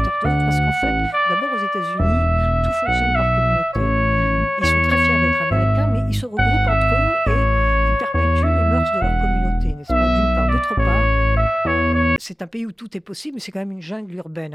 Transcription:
0.00 0.26 D5 medium
0.24 0.70 D2 loud
0.24 1.12 F#5 medium
0.83 1.06 A1 loud
1.13 1.40 D5 loud
1.41 2.00 D5 loud
1.99 2.68 E1 loud
1.99 2.88 E5 medium
2.86 3.56 B1 medium
2.86 3.17 F#5 loud
3.15 3.73 E5 loud
3.74 4.44 A1 loud
3.74 4.58 C#5 medium
4.61 5.31 E2 medium
4.61 4.90 C#5 medium
4.91 5.46 C#5 loud
5.51 6.19 G#1 loud
5.51 6.08 E5 medium
6.38 7.07 G#1 loud
6.38 6.70 F#5 loud
6.68 7.29 E5 loud
7.26 7.95 A1 loud
7.26 8.13 C#5 loud
8.14 8.82 E2 medium
8.14 8.45 C#5 medium
8.43 9.03 E5 loud
9.01 9.70 E1 loud
9.01 9.60 F#5 medium
9.90 10.58 B1 medium
9.90 10.50 E5 loud
10.49 10.77 D5 medium
10.77 11.45 A1 loud
10.77 11.32 C#5 medium
11.37 11.68 E5 loud
11.65 12.16 E2 loud
11.65 11.94 C#5 loud
11.95 12.16 C#5 loud

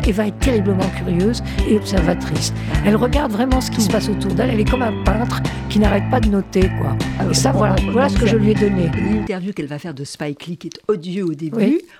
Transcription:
0.00 9.27 A1 medium
0.00 9.27 A2 medium
0.00 kick loud
0.00 closed hi-hat medium
0.41 0.78 A1 medium
0.41 0.79 A2 loud
0.41 kick loud
0.41 closed hi-hat medium
0.80 1.54 C2 loud
0.80 1.57 C3 loud
0.80 snare loud
0.80 closed hi-hat medium
1.20 closed hi-hat medium
1.58 1.94 G2 medium
1.58 1.95 G3 medium
1.58 kick loud
1.58 closed hi-hat medium
1.97 2.33 C2 medium
1.97 2.35 C3 loud
1.97 kick loud
1.97 closed hi-hat medium
2.35 2.71 A1 medium
2.35 2.67 A2 medium
2.35 snare loud
2.35 closed hi-hat medium
2.56 snare soft
2.73 3.10 D2 medium
2.73 3.11 D3 loud
2.73 kick loud
2.73 closed hi-hat medium
3.13 kick loud
3.13 closed hi-hat medium
3.51 3.88 A1 loud
3.51 3.89 A2 loud
3.51 kick loud
3.51 closed hi-hat medium
3.90 4.63 C2 loud
3.90 4.66 C3 loud
3.90 snare loud
3.90 closed hi-hat medium
4.30 closed hi-hat medium
4.67 5.04 G2 loud
4.67 5.05 G3 loud
4.67 kick loud
4.67 closed hi-hat medium
5.06 5.42 C2 medium
5.06 5.43 C3 loud
5.06 kick loud
5.06 closed hi-hat medium
5.44 5.81 C2 medium
5.44 5.82 C3 loud
5.44 snare loud
5.44 closed hi-hat medium
5.84 6.20 A1 loud
5.84 6.22 A2 medium
5.84 kick loud
5.84 closed hi-hat medium
6.23 kick loud
6.23 closed hi-hat medium
6.61 6.97 A1 loud
6.61 6.99 A2 loud
6.61 kick loud
6.61 closed hi-hat medium
7.00 7.74 C2 loud
7.00 7.77 C3 loud
7.00 snare loud
7.00 closed hi-hat loud
7.20 snare soft
7.39 closed hi-hat medium
7.77 8.13 G2 medium
7.77 8.15 G3 medium
7.77 kick loud
7.77 closed hi-hat medium
8.16 8.52 C2 medium
8.16 8.54 C3 loud
8.16 kick loud
8.16 closed hi-hat medium
8.55 8.91 C2 medium
8.55 8.92 C3 loud
8.55 snare medium
8.93 9.27 A1 medium
8.93 9.27 A2 medium
8.93 mid tom medium
9.12 floor tom medium

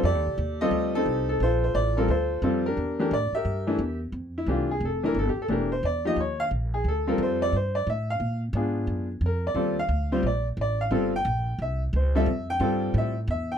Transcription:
0.03 0.15 F2 medium
0.03 0.60 G4 medium
0.03 0.60 A4 medium
0.03 0.62 D5 loud
0.15 0.26 D#2 medium
0.26 0.37 C2 medium
0.38 0.70 D#2 medium
0.61 1.05 G3 medium
0.61 0.95 C4 medium
0.61 1.05 F4 medium
0.61 1.25 G4 medium
0.61 0.94 A4 medium
0.61 0.96 D#5 loud
0.71 1.05 D2 medium
0.95 1.39 C4 medium
0.95 1.39 D#4 medium
0.95 1.27 A4 loud
1.06 1.40 C2 medium
1.29 1.41 A4 medium
1.40 1.74 A#1 medium
1.40 1.97 F4 medium
1.40 1.96 A4 medium
1.40 1.62 C5 medium
1.64 1.76 C5 medium
1.75 2.08 A1 medium
1.75 1.97 D5 medium
1.97 2.09 G3 medium
1.97 2.09 C4 medium
1.97 2.09 F4 medium
1.97 2.09 A4 medium
1.97 2.10 A#4 medium
2.08 2.41 D2 medium
2.08 2.42 F4 medium
2.08 2.42 A4 medium
2.08 2.41 C5 medium
2.42 2.76 F2 medium
2.42 2.63 G3 medium
2.42 2.63 C4 medium
2.42 2.63 F4 medium
2.42 2.63 A4 medium
2.66 2.99 D4 medium
2.66 2.99 G4 medium
2.66 3.00 A#4 medium
2.77 3.10 E2 medium
3.00 3.11 E3 medium
3.00 3.11 A3 medium
3.00 3.11 D4 medium
3.00 3.11 G4 medium
3.00 3.13 A#4 medium
3.11 3.31 A2 medium
3.11 3.32 D5 medium
3.32 3.98 G4 medium
3.32 3.98 A#4 medium
3.32 3.98 E5 medium
3.32 muted upright bass stroke soft
3.45 3.78 G2 medium
3.67 3.79 E3 medium
3.67 3.79 A3 medium
3.67 3.78 D4 medium
3.67 3.79 E4 medium
3.79 4.12 E2 medium
4.12 4.46 F2 medium
4.38 4.49 E4 medium
4.46 4.80 C2 medium
4.46 4.67 E3 medium
4.46 4.67 A3 medium
4.46 4.68 D4 medium
4.46 4.68 G4 medium
4.51 4.70 F4 medium
4.71 4.82 G#4 medium
4.80 5.14 F1 medium
4.85 5.04 A4 medium
5.03 5.15 E3 medium
5.03 5.15 A3 medium
5.03 5.15 D4 medium
5.03 5.15 E4 medium
5.03 5.17 A#4 medium
5.15 5.35 G1 medium
5.19 5.28 A4 medium
5.29 5.39 G4 medium
5.36 muted upright bass stroke soft
5.42 5.46 A4 medium
5.47 5.82 E1 medium
5.47 5.69 E3 medium
5.47 5.69 A3 medium
5.47 5.69 D4 medium
5.47 5.69 G4 medium
5.47 5.50 A4 medium
5.52 5.72 A#4 medium
5.72 5.84 C5 medium
5.83 6.16 E2 medium
5.83 6.05 D5 medium
6.05 6.16 F3 medium
6.05 6.17 A#3 medium
6.05 6.17 D#4 medium
6.05 6.16 G4 medium
6.05 6.18 D#5 medium
6.16 6.50 D#2 medium
6.16 6.40 C#5 medium
6.40 6.47 F5 loud
6.51 6.84 A#1 medium
6.74 6.86 G#4 medium
6.84 7.17 D2 medium
6.88 7.06 A4 medium
7.07 7.51 G3 medium
7.07 7.51 C4 medium
7.07 7.51 F4 medium
7.07 7.51 A4 medium
7.07 7.20 A#4 medium
7.18 7.51 F2 medium
7.23 7.42 C5 medium
7.42 7.54 D5 loud
7.52 7.86 G2 medium
7.52 7.75 C5 medium
7.75 7.87 D5 medium
7.87 8.19 A2 medium
7.87 8.09 E5 medium
8.10 8.41 F5 loud
8.20 8.52 A#2 medium
8.53 8.86 G#2 loud
8.53 9.06 B3 medium
8.53 9.06 D4 medium
8.53 9.06 F4 medium
8.53 9.06 G#4 medium
8.87 9.20 F#2 medium
9.21 9.54 F2 medium
9.26 9.45 A#4 medium
9.47 9.77 D5 medium
9.55 9.88 D#2 medium
9.55 9.75 G3 medium
9.55 9.75 C4 medium
9.55 9.75 F4 medium
9.55 9.75 A4 medium
9.79 10.22 F5 loud
9.89 10.22 D2 medium
10.12 10.23 G3 medium
10.12 10.23 C4 medium
10.12 10.23 F4 medium
10.12 10.23 C5 medium
10.23 10.56 A#1 medium
10.23 10.46 D5 medium
10.57 10.90 A1 medium
10.61 10.80 D5 medium
10.81 11.12 F5 medium
10.91 11.24 G1 medium
10.91 11.11 G3 medium
10.91 11.11 C4 medium
10.91 11.11 F4 medium
10.91 11.11 A4 medium
11.16 11.58 G5 loud
11.25 11.58 A#1 loud
11.59 11.92 C2 medium
11.59 11.81 E5 medium
11.93 12.25 C#2 loud
11.93 12.15 C5 medium
12.15 12.26 G3 medium
12.15 12.27 C4 medium
12.15 12.26 F4 medium
12.15 12.26 A4 medium
12.15 12.47 E5 loud
12.26 12.59 F2 medium
12.50 12.93 G5 loud
12.60 12.93 G2 medium
12.60 13.12 G3 medium
12.60 13.12 C4 medium
12.60 13.12 F4 medium
12.60 13.12 A4 medium
12.94 13.27 A2 medium
12.94 13.17 E5 medium
13.28 13.57 E2 loud
13.28 13.51 E5 medium
13.52 13.57 G5 medium

